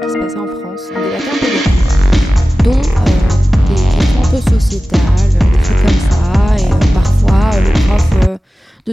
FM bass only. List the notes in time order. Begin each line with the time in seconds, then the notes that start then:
2.36 D#1
2.96 F1
3.30 F#1
4.24 D#1
5.07 F#1
6.11 D#1
6.71 F1
7.05 F#1
7.99 D#1